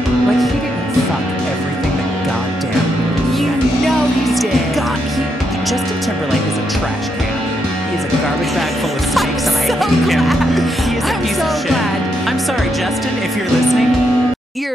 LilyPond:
<<
  \new Staff \with { instrumentName = "Fingered electric bass" } { \clef bass \time 4/4 \key b \dorian \tempo 4 = 67 b,8 a,8 fis,4 fis,4 a,,4 | b,,4 d,4 fis,4 gis,4 | a,8 fis,8 d,4 d,4 e,4 | d,4 fis,4 a,4 b,4 | }
  \new DrumStaff \with { instrumentName = "Drums" } \drummode { \time 4/4 <bd cymr>16 sn16 <bd cymr>8 <cymr sn>8 <cymr sn>8 <bd cymr>8 cymr8 <cymr sn>8 <bd cymr>8 | <cymc bd>16 sn16 cymr8 <cymr sn>8 cymr8 <bd cymr>8 cymr8 <cymr sn>8 <bd cymr>8 | <bd cymr>16 sn16 cymr8 <cymr sn>8 cymr8 <bd cymr>8 cymr8 <cymr sn>8 <bd cymr>8 | <bd cymr>8 cymr8 <cymr sn>8 cymr8 <bd cymr>8 cymr8 <cymr sn>8 <bd cymr>8 | }
>>